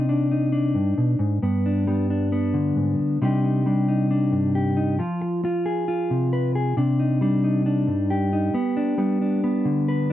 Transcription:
0, 0, Header, 1, 3, 480
1, 0, Start_track
1, 0, Key_signature, -3, "minor"
1, 0, Tempo, 445434
1, 1528, Time_signature, 4, 2, 24, 8
1, 10905, End_track
2, 0, Start_track
2, 0, Title_t, "Clean electric guitar"
2, 0, Program_c, 0, 27
2, 0, Note_on_c, 0, 48, 64
2, 0, Note_on_c, 0, 63, 51
2, 97, Note_on_c, 0, 62, 59
2, 325, Note_off_c, 0, 63, 0
2, 338, Note_on_c, 0, 63, 53
2, 560, Note_off_c, 0, 62, 0
2, 565, Note_on_c, 0, 62, 53
2, 803, Note_on_c, 0, 43, 62
2, 810, Note_off_c, 0, 48, 0
2, 1045, Note_off_c, 0, 43, 0
2, 1053, Note_on_c, 0, 47, 54
2, 1280, Note_off_c, 0, 47, 0
2, 1284, Note_on_c, 0, 44, 58
2, 1508, Note_off_c, 0, 63, 0
2, 1526, Note_off_c, 0, 44, 0
2, 1536, Note_on_c, 0, 43, 64
2, 1538, Note_off_c, 0, 62, 0
2, 1542, Note_on_c, 0, 59, 55
2, 1788, Note_on_c, 0, 62, 52
2, 2014, Note_off_c, 0, 59, 0
2, 2019, Note_on_c, 0, 55, 57
2, 2027, Note_on_c, 0, 59, 55
2, 2263, Note_off_c, 0, 62, 0
2, 2267, Note_on_c, 0, 62, 50
2, 2490, Note_off_c, 0, 59, 0
2, 2503, Note_on_c, 0, 59, 50
2, 2735, Note_on_c, 0, 50, 54
2, 2974, Note_off_c, 0, 43, 0
2, 2978, Note_on_c, 0, 44, 55
2, 3216, Note_off_c, 0, 44, 0
2, 3427, Note_off_c, 0, 50, 0
2, 3430, Note_off_c, 0, 55, 0
2, 3432, Note_off_c, 0, 59, 0
2, 3462, Note_off_c, 0, 62, 0
2, 3466, Note_on_c, 0, 48, 65
2, 3474, Note_on_c, 0, 55, 54
2, 3482, Note_on_c, 0, 62, 55
2, 3493, Note_on_c, 0, 63, 53
2, 3500, Note_on_c, 0, 67, 57
2, 3694, Note_off_c, 0, 63, 0
2, 3707, Note_on_c, 0, 63, 45
2, 3930, Note_off_c, 0, 55, 0
2, 3938, Note_off_c, 0, 62, 0
2, 3943, Note_on_c, 0, 55, 55
2, 3951, Note_on_c, 0, 62, 56
2, 4172, Note_off_c, 0, 63, 0
2, 4185, Note_on_c, 0, 63, 49
2, 4412, Note_off_c, 0, 62, 0
2, 4425, Note_on_c, 0, 62, 56
2, 4655, Note_on_c, 0, 43, 54
2, 4892, Note_off_c, 0, 67, 0
2, 4905, Note_on_c, 0, 67, 55
2, 5125, Note_off_c, 0, 63, 0
2, 5137, Note_on_c, 0, 63, 55
2, 5349, Note_off_c, 0, 63, 0
2, 5353, Note_off_c, 0, 55, 0
2, 5354, Note_off_c, 0, 62, 0
2, 5375, Note_on_c, 0, 53, 61
2, 5376, Note_off_c, 0, 43, 0
2, 5380, Note_off_c, 0, 67, 0
2, 5382, Note_off_c, 0, 48, 0
2, 5382, Note_on_c, 0, 65, 53
2, 5858, Note_off_c, 0, 65, 0
2, 5869, Note_on_c, 0, 65, 55
2, 6096, Note_on_c, 0, 68, 54
2, 6324, Note_off_c, 0, 65, 0
2, 6337, Note_on_c, 0, 65, 56
2, 6580, Note_on_c, 0, 48, 55
2, 6815, Note_off_c, 0, 68, 0
2, 6819, Note_on_c, 0, 71, 52
2, 7057, Note_off_c, 0, 71, 0
2, 7062, Note_on_c, 0, 68, 60
2, 7268, Note_off_c, 0, 65, 0
2, 7271, Note_off_c, 0, 68, 0
2, 7282, Note_off_c, 0, 48, 0
2, 7295, Note_off_c, 0, 53, 0
2, 7295, Note_on_c, 0, 48, 67
2, 7302, Note_on_c, 0, 62, 56
2, 7538, Note_on_c, 0, 63, 49
2, 7770, Note_on_c, 0, 55, 58
2, 7776, Note_off_c, 0, 62, 0
2, 7780, Note_on_c, 0, 62, 58
2, 8005, Note_off_c, 0, 63, 0
2, 8018, Note_on_c, 0, 63, 51
2, 8249, Note_off_c, 0, 62, 0
2, 8253, Note_on_c, 0, 62, 55
2, 8485, Note_on_c, 0, 43, 62
2, 8493, Note_off_c, 0, 48, 0
2, 8732, Note_on_c, 0, 67, 57
2, 8961, Note_off_c, 0, 63, 0
2, 8974, Note_on_c, 0, 63, 56
2, 9185, Note_off_c, 0, 63, 0
2, 9187, Note_off_c, 0, 43, 0
2, 9202, Note_off_c, 0, 62, 0
2, 9207, Note_on_c, 0, 59, 59
2, 9447, Note_on_c, 0, 62, 51
2, 9667, Note_off_c, 0, 59, 0
2, 9670, Note_off_c, 0, 55, 0
2, 9675, Note_on_c, 0, 55, 57
2, 9679, Note_on_c, 0, 59, 56
2, 9918, Note_off_c, 0, 62, 0
2, 9931, Note_on_c, 0, 62, 47
2, 10156, Note_off_c, 0, 59, 0
2, 10169, Note_on_c, 0, 59, 56
2, 10402, Note_on_c, 0, 50, 58
2, 10646, Note_off_c, 0, 67, 0
2, 10652, Note_on_c, 0, 71, 57
2, 10873, Note_off_c, 0, 62, 0
2, 10905, Note_off_c, 0, 50, 0
2, 10905, Note_off_c, 0, 55, 0
2, 10905, Note_off_c, 0, 59, 0
2, 10905, Note_off_c, 0, 71, 0
2, 10905, End_track
3, 0, Start_track
3, 0, Title_t, "Muted clean electric guitar strokes"
3, 3225, Note_on_c, 9, 29, 59
3, 3332, Note_off_c, 9, 29, 0
3, 5620, Note_on_c, 9, 29, 54
3, 5728, Note_off_c, 9, 29, 0
3, 5859, Note_on_c, 9, 29, 60
3, 5966, Note_off_c, 9, 29, 0
3, 9200, Note_on_c, 9, 29, 66
3, 9308, Note_off_c, 9, 29, 0
3, 10905, End_track
0, 0, End_of_file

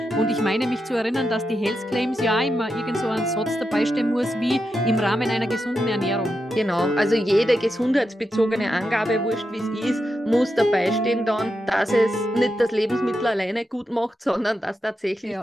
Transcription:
0, 0, Header, 1, 2, 480
1, 0, Start_track
1, 0, Tempo, 1034483
1, 1241, Time_signature, 3, 2, 24, 8
1, 3156, Tempo, 1016949
1, 6228, End_track
2, 0, Start_track
2, 0, Title_t, "Nylon-string guitar"
2, 0, Program_c, 0, 24
2, 49, Note_on_c, 0, 65, 92
2, 50, Note_on_c, 0, 50, 68
2, 163, Note_off_c, 0, 65, 0
2, 177, Note_on_c, 0, 69, 95
2, 218, Note_off_c, 0, 50, 0
2, 285, Note_off_c, 0, 69, 0
2, 287, Note_on_c, 0, 67, 95
2, 299, Note_on_c, 0, 52, 68
2, 463, Note_off_c, 0, 52, 0
2, 512, Note_off_c, 0, 67, 0
2, 530, Note_on_c, 0, 69, 93
2, 538, Note_on_c, 0, 53, 71
2, 702, Note_off_c, 0, 53, 0
2, 753, Note_off_c, 0, 69, 0
2, 769, Note_on_c, 0, 71, 88
2, 771, Note_on_c, 0, 55, 74
2, 883, Note_off_c, 0, 71, 0
2, 892, Note_on_c, 0, 67, 87
2, 939, Note_off_c, 0, 55, 0
2, 1005, Note_off_c, 0, 67, 0
2, 1014, Note_on_c, 0, 69, 94
2, 1018, Note_on_c, 0, 53, 73
2, 1186, Note_off_c, 0, 53, 0
2, 1252, Note_on_c, 0, 52, 79
2, 1357, Note_off_c, 0, 69, 0
2, 1367, Note_on_c, 0, 67, 91
2, 1469, Note_off_c, 0, 67, 0
2, 1471, Note_on_c, 0, 65, 93
2, 1597, Note_off_c, 0, 52, 0
2, 1599, Note_off_c, 0, 65, 0
2, 1606, Note_on_c, 0, 64, 90
2, 1723, Note_on_c, 0, 62, 98
2, 1725, Note_off_c, 0, 64, 0
2, 1729, Note_on_c, 0, 50, 73
2, 1899, Note_off_c, 0, 50, 0
2, 1952, Note_off_c, 0, 62, 0
2, 1962, Note_on_c, 0, 64, 76
2, 1966, Note_on_c, 0, 48, 71
2, 2081, Note_off_c, 0, 64, 0
2, 2089, Note_on_c, 0, 67, 98
2, 2135, Note_off_c, 0, 48, 0
2, 2197, Note_off_c, 0, 67, 0
2, 2199, Note_on_c, 0, 65, 97
2, 2203, Note_on_c, 0, 47, 77
2, 2306, Note_off_c, 0, 65, 0
2, 2308, Note_on_c, 0, 69, 99
2, 2433, Note_off_c, 0, 69, 0
2, 2437, Note_on_c, 0, 67, 101
2, 2547, Note_off_c, 0, 47, 0
2, 2552, Note_off_c, 0, 67, 0
2, 2554, Note_on_c, 0, 71, 91
2, 2670, Note_off_c, 0, 71, 0
2, 2672, Note_on_c, 0, 69, 104
2, 2676, Note_on_c, 0, 48, 80
2, 2681, Note_on_c, 0, 64, 50
2, 2788, Note_off_c, 0, 69, 0
2, 2790, Note_on_c, 0, 65, 90
2, 2899, Note_off_c, 0, 65, 0
2, 2901, Note_on_c, 0, 67, 96
2, 3018, Note_off_c, 0, 67, 0
2, 3020, Note_on_c, 0, 71, 102
2, 3021, Note_off_c, 0, 48, 0
2, 3147, Note_off_c, 0, 71, 0
2, 3149, Note_on_c, 0, 69, 88
2, 3155, Note_on_c, 0, 50, 72
2, 3328, Note_off_c, 0, 50, 0
2, 3382, Note_off_c, 0, 69, 0
2, 3389, Note_on_c, 0, 52, 72
2, 3506, Note_off_c, 0, 52, 0
2, 3516, Note_on_c, 0, 53, 67
2, 3629, Note_off_c, 0, 53, 0
2, 3636, Note_on_c, 0, 55, 75
2, 3807, Note_off_c, 0, 55, 0
2, 3872, Note_on_c, 0, 57, 72
2, 3982, Note_off_c, 0, 57, 0
2, 3984, Note_on_c, 0, 59, 69
2, 4092, Note_off_c, 0, 64, 0
2, 4100, Note_off_c, 0, 59, 0
2, 4103, Note_on_c, 0, 52, 72
2, 4219, Note_on_c, 0, 65, 88
2, 4276, Note_off_c, 0, 52, 0
2, 4342, Note_on_c, 0, 56, 71
2, 4342, Note_on_c, 0, 64, 82
2, 4343, Note_off_c, 0, 65, 0
2, 4458, Note_off_c, 0, 56, 0
2, 4472, Note_on_c, 0, 57, 69
2, 4574, Note_off_c, 0, 64, 0
2, 4580, Note_on_c, 0, 62, 93
2, 4584, Note_off_c, 0, 57, 0
2, 4587, Note_on_c, 0, 59, 70
2, 4816, Note_off_c, 0, 62, 0
2, 4819, Note_on_c, 0, 64, 93
2, 4937, Note_off_c, 0, 59, 0
2, 4944, Note_off_c, 0, 64, 0
2, 4946, Note_on_c, 0, 68, 95
2, 5070, Note_off_c, 0, 68, 0
2, 5070, Note_on_c, 0, 65, 93
2, 5078, Note_on_c, 0, 57, 73
2, 5249, Note_off_c, 0, 57, 0
2, 5302, Note_off_c, 0, 65, 0
2, 5319, Note_on_c, 0, 67, 88
2, 5324, Note_on_c, 0, 55, 67
2, 5492, Note_off_c, 0, 55, 0
2, 5546, Note_off_c, 0, 67, 0
2, 5554, Note_on_c, 0, 71, 91
2, 5559, Note_on_c, 0, 56, 71
2, 5671, Note_off_c, 0, 71, 0
2, 5673, Note_on_c, 0, 69, 88
2, 5779, Note_off_c, 0, 69, 0
2, 5781, Note_on_c, 0, 68, 82
2, 5903, Note_off_c, 0, 56, 0
2, 6018, Note_off_c, 0, 68, 0
2, 6032, Note_on_c, 0, 52, 63
2, 6032, Note_on_c, 0, 66, 84
2, 6146, Note_on_c, 0, 69, 81
2, 6153, Note_off_c, 0, 66, 0
2, 6206, Note_off_c, 0, 52, 0
2, 6228, Note_off_c, 0, 69, 0
2, 6228, End_track
0, 0, End_of_file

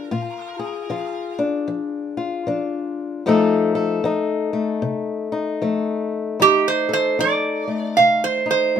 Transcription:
0, 0, Header, 1, 3, 480
1, 0, Start_track
1, 0, Tempo, 785340
1, 72, Time_signature, 4, 2, 24, 8
1, 5377, End_track
2, 0, Start_track
2, 0, Title_t, "Resonator guitar played with a steel bar"
2, 0, Program_c, 0, 25
2, 0, Note_on_c, 0, 70, 79
2, 852, Note_off_c, 0, 70, 0
2, 3924, Note_on_c, 0, 67, 104
2, 4073, Note_off_c, 0, 67, 0
2, 4082, Note_on_c, 0, 72, 81
2, 4231, Note_off_c, 0, 72, 0
2, 4238, Note_on_c, 0, 72, 83
2, 4390, Note_off_c, 0, 72, 0
2, 4404, Note_on_c, 0, 74, 88
2, 4864, Note_off_c, 0, 74, 0
2, 4870, Note_on_c, 0, 77, 85
2, 5026, Note_off_c, 0, 77, 0
2, 5036, Note_on_c, 0, 72, 79
2, 5189, Note_off_c, 0, 72, 0
2, 5199, Note_on_c, 0, 72, 80
2, 5377, Note_off_c, 0, 72, 0
2, 5377, End_track
3, 0, Start_track
3, 0, Title_t, "Steel-string acoustic guitar"
3, 0, Program_c, 1, 25
3, 0, Note_on_c, 1, 65, 55
3, 69, Note_on_c, 1, 46, 84
3, 70, Note_off_c, 1, 65, 0
3, 72, Note_on_c, 1, 65, 62
3, 363, Note_on_c, 1, 68, 66
3, 512, Note_off_c, 1, 46, 0
3, 548, Note_on_c, 1, 53, 67
3, 550, Note_off_c, 1, 65, 0
3, 552, Note_on_c, 1, 65, 58
3, 847, Note_on_c, 1, 62, 56
3, 992, Note_off_c, 1, 53, 0
3, 1024, Note_on_c, 1, 53, 61
3, 1325, Note_off_c, 1, 65, 0
3, 1328, Note_on_c, 1, 65, 63
3, 1470, Note_off_c, 1, 53, 0
3, 1507, Note_off_c, 1, 62, 0
3, 1508, Note_on_c, 1, 53, 59
3, 1514, Note_on_c, 1, 62, 54
3, 1952, Note_off_c, 1, 53, 0
3, 1967, Note_off_c, 1, 68, 0
3, 1970, Note_off_c, 1, 62, 0
3, 1992, Note_on_c, 1, 41, 84
3, 1995, Note_on_c, 1, 53, 75
3, 1998, Note_on_c, 1, 57, 73
3, 2000, Note_off_c, 1, 65, 0
3, 2002, Note_on_c, 1, 63, 66
3, 2008, Note_on_c, 1, 69, 77
3, 2289, Note_off_c, 1, 69, 0
3, 2292, Note_on_c, 1, 69, 74
3, 2434, Note_off_c, 1, 41, 0
3, 2466, Note_off_c, 1, 53, 0
3, 2468, Note_on_c, 1, 53, 76
3, 2474, Note_off_c, 1, 63, 0
3, 2476, Note_on_c, 1, 63, 66
3, 2767, Note_off_c, 1, 57, 0
3, 2769, Note_on_c, 1, 57, 54
3, 2912, Note_off_c, 1, 53, 0
3, 2946, Note_on_c, 1, 48, 74
3, 3244, Note_off_c, 1, 63, 0
3, 3252, Note_on_c, 1, 63, 59
3, 3391, Note_off_c, 1, 48, 0
3, 3429, Note_off_c, 1, 57, 0
3, 3433, Note_on_c, 1, 53, 58
3, 3436, Note_on_c, 1, 57, 61
3, 3875, Note_off_c, 1, 53, 0
3, 3892, Note_off_c, 1, 63, 0
3, 3892, Note_off_c, 1, 69, 0
3, 3909, Note_on_c, 1, 41, 88
3, 3913, Note_on_c, 1, 63, 70
3, 4210, Note_on_c, 1, 69, 65
3, 4353, Note_off_c, 1, 41, 0
3, 4387, Note_off_c, 1, 63, 0
3, 4394, Note_on_c, 1, 53, 65
3, 4396, Note_on_c, 1, 63, 60
3, 4684, Note_off_c, 1, 57, 0
3, 4691, Note_on_c, 1, 57, 46
3, 4836, Note_off_c, 1, 53, 0
3, 4875, Note_on_c, 1, 48, 60
3, 5162, Note_off_c, 1, 63, 0
3, 5169, Note_on_c, 1, 63, 56
3, 5317, Note_off_c, 1, 48, 0
3, 5354, Note_on_c, 1, 45, 67
3, 5377, Note_off_c, 1, 45, 0
3, 5377, Note_off_c, 1, 57, 0
3, 5377, Note_off_c, 1, 63, 0
3, 5377, Note_off_c, 1, 69, 0
3, 5377, End_track
0, 0, End_of_file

